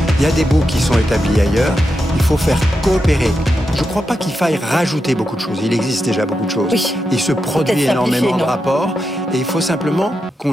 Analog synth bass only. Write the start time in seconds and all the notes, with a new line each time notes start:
0.19 E1
0.30 E1
0.40 E1
0.61 E1
0.72 E1
0.82 E1
1.04 E1
1.14 E1
1.25 F#1
1.46 B1
1.56 B1
1.67 B1
1.88 E1
1.99 E1
2.09 E1
2.30 E1
2.41 E1
2.52 E1
2.73 G#1
2.83 G#1
2.94 G#1
3.15 E1
3.26 E1
3.36 E1
3.57 B1
3.68 B1
3.78 B1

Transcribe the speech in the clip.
il y a des bouts qui sont établis ailleurs, il faut faire coopérer. Je ne crois pas qu'il faille rajouter beaucoup de choses, il existe déjà beaucoup de choses. Il se produit énormément de rapports et il faut simplement qu'on